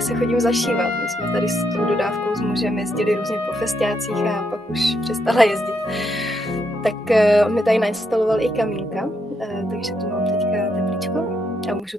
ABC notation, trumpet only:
X:1
M:4/4
L:1/8
Q:1/4=103
K:F#
V:1 name="Trumpet"
F2 e2 d2 G2 | F2 d2 c2 G z | F2 d2 c3 G | G2 F4 z2 |
f f f f f f f f |]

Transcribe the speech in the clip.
se chodím zašívat. My jsme tady s tou dodávkou s mužem jezdili různě po festiácích a pak už přestala jezdit. Tak uh, on mi tady nainstaloval i kamínka, uh, takže tu mám teďka teplíčko a můžu